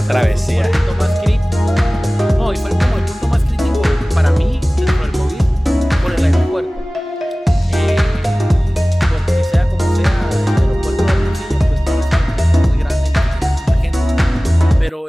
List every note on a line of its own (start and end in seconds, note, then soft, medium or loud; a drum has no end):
0.00 0.20 G#2 medium
0.00 6.43 G#4 medium
0.12 0.29 G#3 medium
0.12 0.29 D#4 medium
0.12 0.29 F4 medium
0.12 0.29 G4 medium
0.12 0.19 D#5 medium
0.12 closed hi-hat medium
0.12 shaker soft
0.23 0.45 F2 medium
0.23 0.33 D#5 medium
0.23 kick loud
0.23 closed hi-hat soft
0.23 closed hi-hat medium
0.23 high conga medium
0.23 shaker soft
0.39 shaker soft
0.48 0.98 F2 medium
0.48 closed hi-hat medium
0.48 open hi-hat loud
0.48 low conga medium
0.48 shaker medium
0.64 0.84 A#4 medium
0.64 closed hi-hat medium
0.64 closed hi-hat soft
0.64 muted conga medium
0.64 shaker soft
0.74 kick loud
0.74 snare loud
0.74 clap loud
0.74 closed hi-hat soft
0.74 closed hi-hat medium
0.74 shaker soft
0.90 closed hi-hat soft
0.90 high conga medium
0.90 shaker soft
1.00 1.13 F2 loud
1.00 1.22 D#5 medium
1.00 closed hi-hat medium
1.00 open hi-hat medium
1.00 shaker medium
1.16 closed hi-hat medium
1.16 shaker soft
1.26 1.90 F2 loud
1.26 kick loud
1.26 closed hi-hat medium
1.26 shaker soft
1.42 shaker soft
1.52 2.16 G#3 medium
1.52 2.16 D#4 medium
1.52 2.16 F4 medium
1.52 2.16 A#4 medium
1.52 closed hi-hat medium
1.52 open hi-hat loud
1.52 high conga medium
1.52 shaker medium
1.68 1.88 F5 medium
1.68 closed hi-hat medium
1.68 shaker soft
1.78 kick loud
1.78 snare loud
1.78 clap loud
1.78 closed hi-hat medium
1.78 open hi-hat medium
1.78 shaker soft
1.93 2.02 F1 loud
1.93 snare soft
1.93 shaker soft
2.04 2.26 G#2 medium
2.04 closed hi-hat medium
2.04 open hi-hat medium
2.04 shaker medium
2.19 3.06 G#3 medium
2.19 3.06 D#4 medium
2.19 3.06 F4 medium
2.19 3.06 G4 medium
2.19 2.91 D#5 medium
2.19 snare medium
2.19 closed hi-hat medium
2.19 shaker soft
2.29 2.67 C2 medium
2.29 kick loud
2.29 closed hi-hat soft
2.29 closed hi-hat medium
2.29 muted conga medium
2.29 high conga medium
2.29 shaker soft
2.46 shaker soft
2.55 closed hi-hat medium
2.55 open hi-hat loud
2.55 shaker medium
2.71 3.05 F2 loud
2.71 closed hi-hat medium
2.71 shaker soft
2.81 kick loud
2.81 snare loud
2.81 clap loud
2.81 closed hi-hat medium
2.81 closed hi-hat soft
2.81 shaker soft
2.97 muted conga medium
2.97 high conga medium
2.97 shaker soft
3.07 closed hi-hat medium
3.07 open hi-hat medium
3.07 shaker medium
3.23 3.31 C#2 loud
3.23 closed hi-hat medium
3.23 shaker soft
3.33 3.96 C#2 loud
3.33 kick loud
3.33 closed hi-hat medium
3.33 shaker soft
3.49 closed hi-hat soft
3.49 shaker soft
3.58 3.72 B3 medium
3.58 3.72 C#4 medium
3.58 3.72 D#4 medium
3.58 3.73 E4 loud
3.58 closed hi-hat medium
3.58 open hi-hat loud
3.58 high conga medium
3.58 shaker medium
3.75 3.81 G#4 medium
3.75 closed hi-hat medium
3.75 shaker soft
3.85 3.95 G#4 medium
3.85 kick loud
3.85 snare loud
3.85 clap loud
3.85 closed hi-hat medium
3.85 shaker soft
4.00 4.09 G#1 loud
4.00 shaker soft
4.11 4.33 E2 medium
4.11 closed hi-hat medium
4.11 open hi-hat medium
4.11 shaker medium
4.26 4.43 B3 medium
4.26 4.43 C#4 medium
4.26 4.43 D#4 medium
4.26 4.43 E4 medium
4.26 4.33 B4 medium
4.26 closed hi-hat medium
4.26 shaker soft
4.36 4.59 C#2 medium
4.36 4.46 B4 medium
4.36 kick loud
4.36 closed hi-hat soft
4.36 closed hi-hat medium
4.36 high conga medium
4.36 shaker soft
4.52 shaker soft
4.62 5.12 C#2 medium
4.62 closed hi-hat medium
4.62 open hi-hat loud
4.62 low conga medium
4.62 shaker medium
4.77 4.98 F#4 medium
4.77 closed hi-hat medium
4.77 closed hi-hat soft
4.77 muted conga medium
4.77 shaker soft
4.88 kick loud
4.88 snare loud
4.88 clap loud
4.88 closed hi-hat medium
4.88 shaker soft
5.03 closed hi-hat soft
5.03 high conga medium
5.03 shaker soft
5.14 5.27 C#2 loud
5.14 5.36 F#4 medium
5.14 closed hi-hat medium
5.14 open hi-hat medium
5.14 shaker medium
5.30 closed hi-hat medium
5.30 shaker soft
5.40 6.03 C#2 medium
5.40 kick loud
5.40 closed hi-hat medium
5.40 shaker soft
5.56 shaker soft
5.66 6.29 B3 medium
5.66 6.29 C#4 medium
5.66 5.88 C#4 medium
5.66 6.29 D#4 medium
5.66 6.29 E4 medium
5.66 closed hi-hat medium
5.66 open hi-hat loud
5.66 muted conga soft
5.66 high conga medium
5.66 shaker medium
5.81 closed hi-hat medium
5.81 shaker soft
5.91 kick loud
5.91 snare loud
5.91 clap loud
5.91 closed hi-hat medium
5.91 open hi-hat medium
5.91 shaker soft
6.07 6.16 G#1 loud
6.07 snare soft
6.07 clap soft
6.07 shaker soft
6.17 6.40 E2 medium
6.17 6.30 C#4 medium
6.17 snare loud
6.17 closed hi-hat medium
6.17 open hi-hat medium
6.17 shaker medium
6.33 6.43 B3 medium
6.33 6.43 C#4 medium
6.33 6.43 D#4 medium
6.33 6.43 E4 medium
6.33 6.69 F#4 medium
6.33 snare loud
6.33 closed hi-hat medium
6.33 shaker soft
6.43 swell medium
6.95 7.19 E5 loud
7.21 7.33 D#5 loud
7.47 8.10 F2 loud
7.47 7.90 F5 loud
7.47 14.89 A#5 medium
7.47 kick loud
7.47 closed hi-hat medium
7.47 crash loud
7.47 shaker soft
7.62 closed hi-hat soft
7.62 shaker soft
7.73 7.86 G#3 medium
7.73 7.86 D#4 medium
7.73 7.86 F4 medium
7.73 7.86 G4 loud
7.73 closed hi-hat medium
7.73 open hi-hat loud
7.73 shaker medium
7.88 8.25 D#5 loud
7.88 closed hi-hat medium
7.88 shaker soft
7.98 kick loud
7.98 snare loud
7.98 clap loud
7.98 closed hi-hat medium
7.98 shaker soft
8.14 8.23 F1 loud
8.14 shaker soft
8.24 8.47 G#2 medium
8.24 8.78 F5 loud
8.24 closed hi-hat medium
8.24 open hi-hat medium
8.24 shaker medium
8.40 8.56 G#3 medium
8.40 8.56 D#4 medium
8.40 8.56 F4 medium
8.40 8.56 G4 medium
8.40 closed hi-hat medium
8.40 shaker soft
8.50 8.73 F2 medium
8.50 kick loud
8.50 closed hi-hat medium
8.50 shaker soft
8.66 shaker soft
8.76 9.25 F2 medium
8.76 9.24 D#5 loud
8.76 closed hi-hat medium
8.76 open hi-hat loud
8.76 shaker medium
8.92 closed hi-hat medium
8.92 closed hi-hat soft
8.92 shaker soft
9.02 kick loud
9.02 snare loud
9.02 clap loud
9.02 closed hi-hat medium
9.02 shaker soft
9.18 closed hi-hat soft
9.18 shaker soft
9.28 9.41 F2 loud
9.28 10.27 C5 medium
9.28 closed hi-hat medium
9.28 open hi-hat medium
9.28 shaker medium
9.43 closed hi-hat medium
9.43 shaker soft
9.54 10.17 F2 loud
9.54 kick loud
9.54 closed hi-hat medium
9.54 shaker soft
9.70 shaker soft
9.79 10.43 G#3 medium
9.79 10.43 D#4 medium
9.79 10.43 F4 medium
9.79 10.43 A#4 loud
9.79 closed hi-hat medium
9.79 open hi-hat loud
9.79 shaker medium
9.95 closed hi-hat medium
9.95 shaker soft
10.05 kick loud
10.05 snare loud
10.05 clap loud
10.05 closed hi-hat medium
10.05 open hi-hat medium
10.05 shaker soft
10.21 10.30 F1 loud
10.21 snare soft
10.21 shaker soft
10.31 10.54 G#2 medium
10.31 closed hi-hat medium
10.31 open hi-hat loud
10.31 shaker medium
10.47 10.95 G#3 medium
10.47 10.95 D#4 medium
10.47 10.96 F4 medium
10.47 10.96 G4 medium
10.47 snare medium
10.47 closed hi-hat medium
10.47 shaker soft
10.57 10.95 C2 medium
10.57 kick loud
10.57 closed hi-hat medium
10.57 shaker soft
10.73 shaker soft
10.83 closed hi-hat medium
10.83 open hi-hat loud
10.83 shaker medium
10.99 11.32 F2 loud
10.99 11.33 G#3 medium
10.99 11.33 D#4 medium
10.99 11.34 F4 medium
10.99 11.34 G4 medium
10.99 closed hi-hat medium
10.99 shaker soft
11.09 kick loud
11.09 snare loud
11.09 clap loud
11.09 closed hi-hat medium
11.09 shaker soft
11.25 shaker soft
11.35 closed hi-hat medium
11.35 open hi-hat medium
11.35 shaker medium
11.50 11.59 C#2 loud
11.50 closed hi-hat medium
11.50 shaker soft
11.61 12.24 C#2 loud
11.61 11.85 D#5 medium
11.61 kick loud
11.61 closed hi-hat medium
11.61 shaker soft
11.76 closed hi-hat soft
11.76 shaker soft
11.86 12.00 B3 medium
11.86 12.00 C#4 medium
11.86 12.00 D#4 medium
11.86 12.00 E4 loud
11.86 12.13 D#5 medium
11.86 closed hi-hat medium
11.86 open hi-hat loud
11.86 shaker medium
12.02 closed hi-hat medium
12.02 shaker soft
12.12 12.37 E5 medium
12.12 kick loud
12.12 snare loud
12.12 clap loud
12.12 closed hi-hat medium
12.12 closed hi-hat soft
12.12 shaker soft
12.28 12.37 G#1 loud
12.28 shaker soft
12.38 12.61 E2 medium
12.38 12.91 E5 loud
12.38 closed hi-hat medium
12.38 open hi-hat loud
12.38 shaker medium
12.54 12.70 B3 medium
12.54 12.70 C#4 medium
12.54 12.70 D#4 medium
12.54 12.70 E4 medium
12.54 closed hi-hat medium
12.54 shaker soft
12.64 12.87 C#2 medium
12.64 kick loud
12.64 closed hi-hat medium
12.64 closed hi-hat soft
12.64 shaker soft
12.80 shaker soft
12.90 13.39 C#2 medium
12.90 13.17 D#5 medium
12.90 closed hi-hat medium
12.90 open hi-hat loud
12.90 shaker medium
13.06 closed hi-hat soft
13.06 closed hi-hat medium
13.06 shaker soft
13.16 13.40 E5 loud
13.16 kick loud
13.16 snare loud
13.16 clap loud
13.16 closed hi-hat medium
13.16 shaker soft
13.31 closed hi-hat soft
13.31 shaker soft
13.42 13.55 C#2 loud
13.42 13.68 F#5 loud
13.42 closed hi-hat medium
13.42 open hi-hat loud
13.42 shaker medium
13.57 closed hi-hat medium
13.57 shaker soft
13.67 14.31 C#2 loud
13.67 14.67 E5 loud
13.67 kick loud
13.67 closed hi-hat medium
13.67 closed hi-hat soft
13.67 shaker soft
13.84 shaker soft
13.93 14.57 B3 medium
13.93 14.57 C#4 medium
13.93 14.57 E4 loud
13.93 closed hi-hat medium
13.93 open hi-hat loud
13.93 shaker medium
14.09 closed hi-hat medium
14.09 shaker soft
14.19 kick loud
14.19 snare loud
14.19 clap loud
14.19 closed hi-hat soft
14.19 open hi-hat medium
14.19 shaker soft
14.35 14.44 G#1 loud
14.35 snare soft
14.35 shaker soft
14.45 14.68 E2 medium
14.45 closed hi-hat medium
14.45 open hi-hat loud
14.45 shaker medium
14.61 14.89 B3 medium
14.61 14.89 C#4 medium
14.61 14.89 D#4 medium
14.61 14.89 E4 medium
14.61 snare medium
14.61 closed hi-hat medium
14.61 shaker soft
14.71 14.89 G#1 medium
14.71 kick loud
14.71 closed hi-hat soft
14.71 closed hi-hat medium
14.71 shaker soft